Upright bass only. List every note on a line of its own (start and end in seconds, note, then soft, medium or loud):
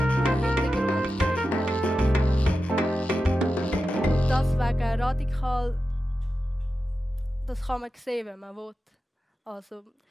0.00 0.67 C2 medium
0.73 1.02 G2 loud
1.04 1.19 G2 medium
1.20 1.93 F2 loud
1.98 2.43 C2 medium
2.46 3.19 F2 medium
3.25 3.69 F2 loud
3.72 4.00 F2 medium
4.04 7.71 F1 loud